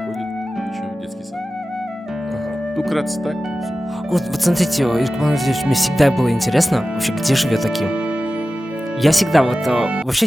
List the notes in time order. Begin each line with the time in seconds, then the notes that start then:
Already playing: A2 B3 E4 E5
0.15 F#5
0.47 A5
0.52 G3 G5
0.56 A3 C#4
1.32 F#5
1.44 G5
1.50 F#5
1.63 E5
1.69 F#5
1.87 E5
2.06 D2 D5
2.84 F#3 A3 D4
3.24 A5
3.44 F#5
3.63 E5
4.04 D5
4.08 C#5
4.43 D2 F#3 D4 F#4 A4 D5
4.83 A2 E5
5.23 D3 F#5
5.63 F#3 A5
6.04 A5
6.42 F#5
6.71 F#4
6.77 A2 E3 D4 E4 E5
7.16 E3 D5
7.52 D4 D5
7.90 E4
8.70 C#5
9.05 G2 A4 D5
9.09 G3 B3
9.44 D3 E5
9.81 G3 F#5